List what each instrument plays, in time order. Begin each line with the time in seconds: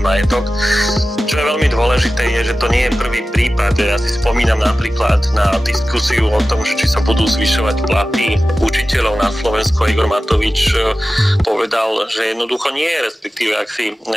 Already playing: 808-style bass G#1, ambient pad G#3 G#4 A#4 C5 D#5
0.23 kick, closed hi-hat
0.31 snare, closed hi-hat
0.75 closed hi-hat
0.89 cross-stick
0.96 kick, cross-stick
1.18 snare, closed hi-hat
1.32 kick
1.54 closed hi-hat
1.62 808-style bass A#1, ambient pad F4, kick, closed hi-hat
1.97 kick, closed hi-hat
2.05 snare, closed hi-hat
2.27 cross-stick
2.48 closed hi-hat
2.62 cross-stick
2.70 808-style bass F1, kick, cross-stick
2.85 ambient pad D5
2.92 snare, closed hi-hat
3.27 closed hi-hat
3.35 808-style bass A#1, kick, closed hi-hat
3.71 kick, closed hi-hat
3.79 snare, closed hi-hat
4.22 808-style bass F1, closed hi-hat
4.36 cross-stick
4.44 808-style bass C2, kick, cross-stick
4.65 snare, closed hi-hat
4.80 kick
5.01 closed hi-hat
5.09 808-style bass C2, ambient pad C4, kick, closed hi-hat
5.23 ambient pad G4
5.45 kick, closed hi-hat
5.53 snare, closed hi-hat
5.75 cross-stick
5.96 closed hi-hat
6.10 cross-stick
6.18 808-style bass C2, kick, cross-stick
6.40 snare, closed hi-hat
6.67 ambient pad D#5
6.75 closed hi-hat
6.83 808-style bass C2, kick, closed hi-hat
7.19 kick, closed hi-hat
7.27 snare, closed hi-hat
7.41 closed hi-hat
7.70 closed hi-hat
7.84 cross-stick
7.92 kick, cross-stick
8.14 cross-stick, snare, closed hi-hat
8.27 kick, cross-stick
8.35 808-style bass D#2
8.49 cross-stick, closed hi-hat
8.57 808-style bass G1, kick, closed hi-hat
8.93 kick, closed hi-hat
9.01 closed hi-hat
9.06 ambient pad A4
9.22 snare
9.44 closed hi-hat
9.58 cross-stick
9.66 808-style bass D2, kick
9.88 snare, closed hi-hat
10.02 cross-stick
10.23 closed hi-hat
10.31 808-style bass G1, kick, closed hi-hat
10.67 kick, closed hi-hat
10.74 closed hi-hat
11.10 cross-stick
11.18 808-style bass G2, closed hi-hat
11.40 808-style bass A1, kick, cross-stick